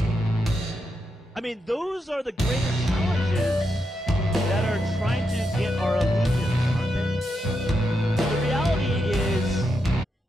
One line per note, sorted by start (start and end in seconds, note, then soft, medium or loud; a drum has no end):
0.00 0.43 A1 medium
0.00 0.45 A2 medium
0.46 kick loud
0.46 crash loud
2.39 2.84 B0 loud
2.39 2.86 B1 loud
2.39 kick loud
2.39 crash loud
2.88 3.33 F#1 loud
2.88 3.34 F#2 loud
2.88 3.13 A4 medium
2.88 kick loud
3.15 3.37 B4 medium
3.35 3.81 B0 medium
3.35 3.74 B1 medium
3.35 3.60 D5 medium
3.35 open hi-hat medium
3.61 5.49 E5 medium
4.07 4.53 G1 loud
4.07 4.54 G2 loud
4.07 kick loud
4.33 snare loud
4.33 open hi-hat medium
4.56 5.01 B0 medium
4.56 4.95 B1 medium
5.04 5.49 B0 medium
5.04 5.43 B1 medium
5.04 snare soft
5.29 open hi-hat medium
5.53 5.97 B0 medium
5.53 5.91 B1 medium
5.53 5.77 B4 medium
5.79 6.24 D5 medium
6.01 6.23 A1 medium
6.01 6.23 A2 loud
6.01 kick loud
6.24 6.47 B0 medium
6.24 6.48 B1 medium
6.24 6.71 B4 loud
6.24 kick medium
6.24 open hi-hat medium
6.49 6.72 B0 medium
6.49 6.72 B1 loud
6.73 7.18 B0 medium
6.73 7.12 B1 medium
6.73 9.59 B4 loud
7.21 open hi-hat medium
7.45 7.68 B0 medium
7.45 7.68 B1 medium
7.69 8.14 A1 loud
7.69 8.15 A2 loud
7.69 kick loud
8.17 8.62 D1 loud
8.17 8.64 D2 loud
8.17 snare loud
8.17 open hi-hat medium
8.65 8.88 G1 loud
8.65 8.88 G2 loud
8.65 kick loud
8.89 9.11 B0 medium
8.89 9.13 B1 medium
9.13 9.36 B0 loud
9.13 9.36 B1 loud
9.13 kick loud
9.13 open hi-hat medium
9.37 9.60 F#1 loud
9.37 9.60 F#2 loud
9.61 9.83 B0 medium
9.61 9.83 B1 medium
9.85 10.05 B0 medium
9.85 10.05 B1 loud
9.85 kick loud